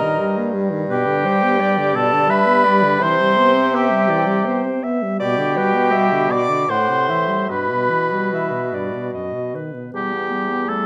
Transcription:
Already playing: G2 A#4 D#5 A#5
0.02 D#3
0.19 G3
0.37 A#3
0.54 G3
0.72 D#3
0.89 B2 G4 B4 G5
1.07 D3
1.25 G3 C5
1.43 B3
1.60 G3 D5
1.78 D3
1.94 B2 A4 A5
2.13 D3
2.29 G3 B4 E5 B5
2.47 B3
2.64 G3 D5
2.83 D3
2.99 C3 E3 C5 C6
3.20 G3
3.37 B3
3.54 C4
3.72 B3 G4 E5
3.77 G5
3.90 G3
4.09 E3 D5
4.27 G3
4.46 B3 C5
4.64 C4
4.83 B3 E5
5.02 G3
5.20 B2 G4 D5 G5
5.39 D3
5.57 G3 B4
5.74 B3
5.92 G3 E5
6.11 D3
6.29 B2 D5 D6
6.49 D3
6.68 A2 C5 F#5 C6
6.89 C3
7.09 E3 E5
7.29 G3
7.49 G2 B2 B4 B5
7.70 B2
7.90 E3
8.12 G3
8.32 E3 E5
8.51 B2
8.72 G2 D5
8.93 B2
9.13 F#2 D#5
9.34 B2
9.55 D#3 B4
9.74 B2
9.93 E2 G3 B3 G4 E5
10.12 B3 G5
10.32 G3 E5
10.50 B3 G5
10.68 G3 A3 A4 E5

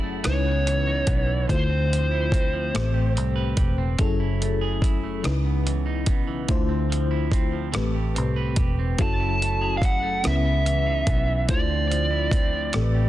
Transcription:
Already playing: F#1 F#3 C#4 E4 G#4 A4
0.03 A3
0.24 C#2 C#3 C#4 D#4 E4 B4 C#5, cross-stick, closed hi-hat
0.45 B3
0.65 E3, closed hi-hat
0.87 D#4
1.07 B1 B3, kick, closed hi-hat
1.27 E3
1.48 D2 D3 A3 E4 F4 C5, kick, closed hi-hat
1.52 C5
1.70 C4
1.89 F3, closed hi-hat
2.11 E4
2.32 C4, kick, closed hi-hat
2.53 F3
2.74 A1 A2 A3 B3 G4 C5, cross-stick, closed hi-hat
2.81 C4
2.94 G4
3.15 C2 C4, closed hi-hat
3.36 B4
3.57 E1 G4, kick, closed hi-hat
3.78 C4
3.99 F#1 F#3 C#4 E4 G#4 A4, kick, closed hi-hat
4.20 E4
4.41 A3, closed hi-hat
4.61 G#4
4.82 E4, kick, closed hi-hat
5.03 A3
5.23 C#2 C#3 C#4 D#4 E4 B4, cross-stick, closed hi-hat
5.45 B3
5.66 E3, closed hi-hat
5.86 D#4
6.06 B1 B3, kick, closed hi-hat
6.27 E3
6.48 D2 D3 A3 E4 F4 C5, kick, closed hi-hat
6.69 C4
6.90 F3, closed hi-hat
7.11 E4
7.31 C4, kick, closed hi-hat
7.52 F3
7.72 A1 A2 A3 C4 G4 B4, cross-stick, closed hi-hat
7.95 G4
8.15 C2 C4, closed hi-hat
8.36 B4
8.56 E1 G4, kick, closed hi-hat
8.79 C4
8.98 F#1 F#3 C#4 E4 F#4 A4 A5, kick, closed hi-hat
9.20 E4
9.41 A3, closed hi-hat
9.61 G#4
9.77 F5
9.82 E4 F#5, kick, closed hi-hat
10.03 A3
10.23 C#2 C#3 B3 C#4 E4 B4, cross-stick, closed hi-hat
10.27 E5
10.45 B3
10.65 E3, closed hi-hat
10.86 D#4
11.07 B1 B3, kick, closed hi-hat
11.28 E3
11.48 D2 D3 A3 E4 F4 C5 D5, kick, closed hi-hat
11.69 C4
11.90 F3, closed hi-hat
12.11 E4
12.31 C4, kick, closed hi-hat
12.53 F3
12.73 A1 A2 A3 C4 G4 A4, cross-stick, closed hi-hat
12.82 B4
12.95 G4

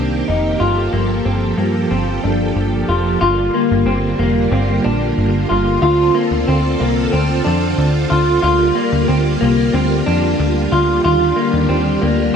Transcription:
Already playing: C2 D#3 A#3 C4 D4 G4
0.28 F1 D#4
0.60 G1 F3 F4 A4
0.93 G1 A#3
1.25 G1 C4
1.58 G2 A#3
1.91 G1 C4
2.24 G1 D4
2.56 G1
2.89 F1 F4
3.21 G1 D3 G3 A#3 F4
3.54 A#3
3.71 G1
3.86 G1 C4
4.19 F1 A#3
4.52 G1 C4
4.84 A#1 D4
5.18 G1
5.49 G1 F4
5.81 D2 C4 F4 A4
6.15 A#3
6.31 D2
6.48 D2 C4
6.80 C2 A#3
7.12 D2 C4
7.45 F2 D4
7.78 D2
8.10 D2 F4
8.41 D2 G3 A#3 F4
8.75 A#3
8.92 D2
9.08 D2 C4
9.41 C2 A#3
9.73 D2 C4
10.06 F2 D4
10.39 D2
10.72 D2 F4
11.03 D#2 D3 G3 D4 F4
11.36 A#3
11.53 D#2
11.69 D#2 C4
12.02 D2 A#3

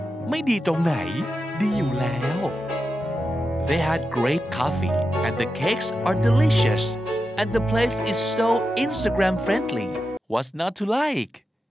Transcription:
Already playing: G#2 D#4 D#5
0.00 F#4
0.22 C#3 C#5
0.47 C#4
0.72 C#4 E4 G#4
0.85 D#4
0.97 C#5
1.22 E4 G#4 E5
1.47 G#4
1.53 C#3
1.58 C#4 F#4
1.62 E4
1.67 G#4
1.71 C#2 C#3 E3 E4 C#5, triangle
1.97 C#4
2.21 B3 E4 G#4 C#5
2.45 A3
2.69 G#3 E4 G#4 C#5
3.00 E2
3.05 C#4
3.10 G#4
3.18 E1 E2 E3
3.67 G#4 C#5
4.16 G#4 C#5
4.47 F#2
4.51 C#4
4.55 F#4
4.60 F#4 A4 C#5
4.64 F#1 F#2 F#3
4.88 D#4
5.13 C#4 F#4 A4 C#5
5.37 B3
5.61 A3 F#4 A4 C#5
5.92 A2
5.97 C#4
6.01 F#4
6.06 F#3 A4
6.10 A1 A2
6.57 F#4 A4 C#5
7.06 F#4 A4 C#5
7.36 A2
7.40 C#4
7.45 E4
7.50 A3 E4 A4 C#5
7.54 A1 A2
8.02 E4 A4 C#5
8.50 E4 F#4 A4 C#5
8.81 B2
8.86 B3 E4
8.90 D#4
8.95 B2 D#4 F#4 B4
8.99 B1
9.36 C#4
9.46 B3 D#4 F#4 B4
9.94 D#4 F#4 B4

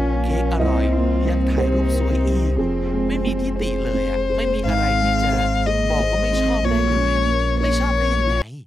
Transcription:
Already playing: A#1 A#2 F3 A#3 C#4 F4 A#4 C#5 F5 G5
0.28 C#4 A#4
0.60 C2 C4 D#4 G4 C5 D#5
0.93 A#3 F4
1.25 C4 D#4
1.57 C4 G4 C5
1.91 A#4
2.23 G4
2.57 F1 F2 G#3 C4 G#4
2.93 G#3
3.27 C4
3.59 G#4 C5
3.94 C4
4.30 G#4
4.64 G#1 G#2 G#3 C4 G#4 C5 F5
5.00 G#3
5.33 C5
5.66 A#3 G#4 D#5
5.98 G#3 C5
6.30 C4
6.62 A#1 A#2 A#3 F4 C#5
6.95 G#3 C#4
7.26 A#3 A#4
7.61 C#5
7.95 A#4
8.27 F4

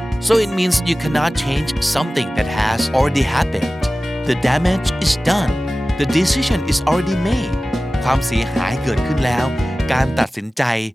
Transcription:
Already playing: C#4 A#4
0.01 A#3 C#4 F4
0.12 A#1, kick, closed hi-hat
0.32 F3 A#3 C#4 F4 A#4, snare, closed hi-hat
0.52 F4 C#5, open hi-hat
0.73 A#1 A#2 F3 A#3 C#4 F4 C#5, kick, closed hi-hat
0.94 closed hi-hat
1.04 A#2 F3 A#3 C#4 F4 A#4
1.15 snare, closed hi-hat
1.34 A#1 A#2 F3 A#3 C#4 D#4 F4 B4, kick, closed hi-hat
1.56 A#1 C#4 A#4, kick, closed hi-hat
1.65 A#3 C#4 F4
1.76 G#1 C#4 A#4, kick, closed hi-hat
1.96 F3 A#3 C#4 F4 G#4
2.17 C#4 A#4
2.38 D#2 A#3 D#4 F#4 A#4 D#5, kick, crash, tambourine
2.58 B3 G#4, kick, ride
2.70 F2
2.79 D#2 D#4 F#4 A#4 C#5, snare, ride, tambourine
3.00 F#2 B3 D#4 F#4 G#4 A#4 F5, kick, ride, tambourine
3.20 D#2 D#4 F#4 A#4 D#5, kick, ride, tambourine
3.41 D#2, kick, ride, tambourine
3.61 D#4 F#4 A#4 F#5, snare, ride, tambourine
3.81 A#1 D4 F4 A#4 D5, kick, open hi-hat, ride, tambourine
4.03 D4 A#4, hi-hat pedal, ride, tambourine
4.23 ride, tambourine
4.34 A#1 B3 G#4
4.44 B1 D4 F4 A#4 D5, snare, ride, tambourine
4.65 A#1 A#3 D4 F4 F#4 A#4 F5, kick, ride, tambourine
4.86 D2 D4 F4 A#4 D5, kick, ride
5.06 A#1 B3 G#4, kick, ride, tambourine
5.27 A#3 D4 F4 F#4 A#4 F5, snare, ride, tambourine
5.47 C#2 C#4 F4 G#4 C#5, kick, tambourine, crash
5.68 G#3 F4, hi-hat pedal, ride, tambourine
5.89 B3 G#4, kick, ride, tambourine
5.99 C#2
6.09 D#2 C#4 F4 G#4 A#4 C#5, snare, ride, tambourine
6.28 C#2 B3 C#4 F4 G#4 C#5, kick, ride, tambourine
6.49 F2 C#4 F4 G#4 A#4 C#5, kick, ride, tambourine
6.71 C#2, kick, ride, tambourine
6.90 C#4 F4 G#4 C#5, snare, ride, tambourine
7.11 G#1 D#4 B4, open hi-hat, ride, tambourine
7.30 A#1 C#4 F4 A#4 C#5, kick, hi-hat pedal, ride, tambourine
7.53 kick, ride
7.63 B1 B3 G#4
7.73 A#1 C#4 F4 A#4 D#5, snare, ride, tambourine
7.94 C#2 A#3 C#4 F4 F#4 A#4 C#5, kick, ride, tambourine
8.14 A#1 C#4 F4 A#4 C#5, kick, ride
8.35 A#1 B3 G#4, kick, ride, tambourine
8.56 A#3 C#4 F4 F#4 A#4 C#5, snare, ride, tambourine
8.76 C#2 B3 G#4, open hi-hat, ride, tambourine
8.96 D#2 D#3 F#3 A#3 D#4 F#4 A#4 D#5, kick, hi-hat pedal, ride, tambourine
9.17 B3 G#4, kick, ride, tambourine
9.28 F2 F#3 A#3 D#4
9.38 D#2 D#4 F#4 A#4 D#5, snare, ride, tambourine
9.58 F#2 D#3 F#3 A#3 B3 D#4 F#4 G#4 A#4 F5, kick, ride, tambourine
9.79 D#2 D#4 F#4 A#4 C#5, kick, ride
9.90 F#3 A#3 D#4
10.00 D#2, kick, ride, tambourine
10.20 D#3 D#4 F#4 A#4 D#5, snare, ride, tambourine

